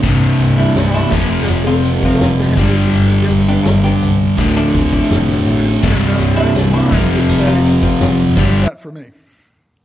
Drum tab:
HH |x-x-x-x-x-x-x-x-|x-x-x-x-x-x-x-x-|x-x-x-x-x-x-x-x-|
SD |----o-------oo--|----o-------oo--|----o-------o---|
BD |o-----o----o--o-|--------o-oo----|o-----o----o--o-|